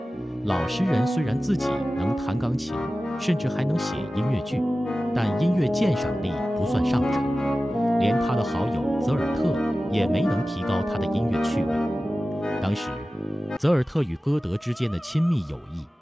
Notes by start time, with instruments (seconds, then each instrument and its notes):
Already playing: euphonium A#3
0.13 tuba B1
0.49 accordion F#3 B3 D#4
0.70 euphonium A#3
0.85 accordion F#3 B3 D#4, euphonium B3
1.22 tuba C#2
1.59 accordion F3 G#3 C#4
1.79 euphonium C4
1.95 accordion F3 G#3 C#4, euphonium C#4
2.31 tuba D#2
2.67 accordion D#3 G3 A#3
2.87 euphonium G#3
3.01 accordion D#3 G3 A#3, euphonium A#3
3.19 euphonium G#3
3.39 tuba G#1
3.75 accordion D#3 G#3 C4
3.97 euphonium G3
4.11 accordion D#3 G#3 C4, euphonium G#3
4.49 tuba G#1, euphonium B3
4.85 accordion D#3 G#3 B3, euphonium A#3
5.20 accordion D#3 G#3 B3, euphonium G#3
5.58 tuba E1, euphonium G#3
5.92 accordion E3 G#3 B3
6.13 euphonium G3
6.24 euphonium A#3
6.28 accordion E3 G#3 B3
6.32 euphonium G#3
6.64 tuba C#2, euphonium B3
7.00 accordion E3 G#3 C#4, euphonium C#4
7.35 accordion E3 G#3 C#4, euphonium G#3
7.72 tuba A#1, euphonium A#3
8.08 accordion F3 A#3 D4
8.30 euphonium G#3
8.45 tuba D#2, accordion G3 A#3 D#4, euphonium A#3
8.81 tuba D#2, euphonium C#4
9.01 euphonium B3
9.16 accordion G3 A#3 D#4, euphonium C#4
9.38 euphonium D#4
9.53 accordion G3 A#3 D#4, euphonium A#3
9.72 euphonium G3
9.89 tuba A#1, euphonium A#3
10.07 euphonium D#4
10.23 accordion F3 A#3 D4, euphonium D4
10.60 accordion F3 A#3 D4, euphonium A#3
10.81 euphonium G#3
10.96 tuba D#2, euphonium G3
11.15 euphonium A#3
11.31 accordion G3 A#3 D#4, euphonium A#3
11.51 euphonium C#4
11.67 accordion G3 A#3 D#4, euphonium A#3
11.87 euphonium G3
12.03 tuba G#1, euphonium G#3
12.41 accordion G#3 B3 D#4
12.75 accordion G#3 B3 D#4
13.13 tuba G#1
13.49 accordion G#3 C4 D#4